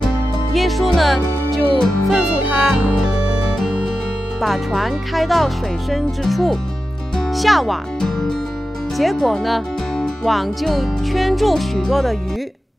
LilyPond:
<<
  \new Staff \with { instrumentName = "String section" } { \time 6/8 \key g \minor \tempo 4. = 68 << { <ees'' c'''>4. <fis'' d'''>4. | <g'' a''>2. | r2. | r2. |
r2. | r2. | r2. | } \\ { a2.~ | a2. | r2. | r2. |
r2. | r2. | r2. | } >> }
  \new Staff \with { instrumentName = "Fiddle" } { \time 6/8 \key g \minor r2. | r8 f''8 g''8 bes'8 d''4 | bes'4. g'4.~ | g'8 r2 r8 |
r2. | r2. | r2. | }
  \new Staff \with { instrumentName = "Steel-string acoustic guitar" } { \time 6/8 \key g \minor <a c' ees' a'>8 <a c' ees' a'>16 <c' ees' a'>8 <c' ees' a'>16 <d a d' fis' a'>8 <a d' fis' a'>16 <d' fis' a'>8 <d' fis' a'>16 | <g, d g bes g' a'>8 <g bes g' a'>16 <g bes g' a'>8 <g bes g' a'>16 <g, d g bes g' a'>8 <g bes g' a'>16 <g bes g' a'>8 <g bes g' a'>16 | <g, d g bes g' a'>8 <g bes g' a'>16 <g bes g' a'>8 <g bes g' a'>16 <g, ees g c' g' bes'>8 <g c' g' bes'>16 <g c' g' bes'>8 <g c' g' bes'>16 | <f c' f' a'>8 <f c' f' a'>16 <c' f' a'>8 <c' f' a'>16 <c g c' ees' g'>8 <g c' ees' g'>16 <c' ees' g'>8 <c' ees' g'>16 |
<d a d' fis' a'>8 <a d' fis' a'>16 <d' fis' a'>8 <d' fis' a'>16 <g, d f bes d' bes'>8 <f bes d' bes'>16 <f bes d' bes'>8 <f bes d' bes'>16 | <d a d' fis' a'>8 <a d' fis' a'>16 <d' fis' a'>8 <d' fis' a'>16 <d a d' fis' a'>8 <a d' fis' a'>16 <d' fis' a'>8 <d' fis' a'>16 | <g, d f bes d' g'>8 <f bes d' g'>16 <f bes d' g'>8 <f bes d' g'>16 <c g c' ees' g'>8 <g c' ees' g'>16 <c' ees' g'>8 <c' ees' g'>16 | }
  \new Staff \with { instrumentName = "Upright piano" } { \time 6/8 \key g \minor c'8 ees'8 a'8 fis8 a'8 a8 | g8 d'8 a'8 c'16 d'16 g'16 a'16 bes8 | r2. | r2. |
r2. | r2. | r2. | }
  \new Staff \with { instrumentName = "Upright bass" } { \clef bass \time 6/8 \key g \minor a,,4. d,4. | g,,4. g,,4. | g,,4. g,,4. | f,,4. c,4. |
d,4. g,,4. | d,4. d,4. | g,,4. c,4. | }
>>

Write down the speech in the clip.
耶稣呢，就吩咐他把船开到水深之处，下网。结果呢，网就圈住许多的鱼。